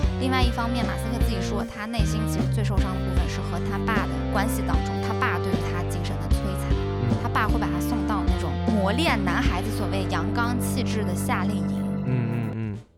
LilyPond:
<<
  \new Staff \with { instrumentName = "Tonewheel organ" } { \time 4/4 \key g \mixolydian \tempo 4 = 76 \tuplet 3/2 { <b' ees'' f'' aes''>8 <bes' c'' d'' g''>4~ } <bes' c'' d'' g''>2. | <a' b' d'' f''>1 | <f' a' b' f''>1 | \tuplet 3/2 { <bes' c'' f'' fis''>8 <a' b' e'' f''>4~ } <a' b' e'' f''>2. | }
  \new Staff \with { instrumentName = "Overdriven electric guitar" } { \clef bass \time 4/4 \key g \mixolydian <fis fis'>8 <c c'>4 <bes, bes>8 r8 <ees ees'>8 c8 <c c'>8 | <g, g>4 <c c'>4 <g g'>4 <g, g>4 | <cis cis'>8 <g, g>4 <d d'>4 <f f'>4 <cis cis'>8 | <g, d g>1 | }
  \new Staff \with { instrumentName = "Fingered electric bass" } { \clef bass \time 4/4 \key g \mixolydian fis,8 c,4 bes,,8 r8 ees,8 c,8 c,8 | g,,4 c,4 g,4 g,,4 | cis,8 g,,4 d,4 f,4 cis,8 | g,,1 | }
  \new DrumStaff \with { instrumentName = "Drums" } \drummode { \time 4/4 <hho bd>8 <hho bd>8 <hho sn>8 <hho bd>8 hho8 <hho bd>8 <hho sn>8 <hho bd>16 sn16 | <hho bd>8 hho8 <hho sn>8 hho8 <hho bd>8 hho8 <hho sn>8 hho8 | <hho bd>8 <hho bd>8 <hho sn>8 <hho bd>8 hho8 <hho bd>8 <hho sn>8 sn16 sn16 | <cymc bd>4 r4 r4 r4 | }
>>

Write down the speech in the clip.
另外一方面，马斯克自己说，他内心其实最受伤的部分是和他爸的关系当中，他爸对于他精神的摧残，嗯他爸会把他送到那种磨练男孩子所谓阳刚气质的夏令营，嗯嗯嗯，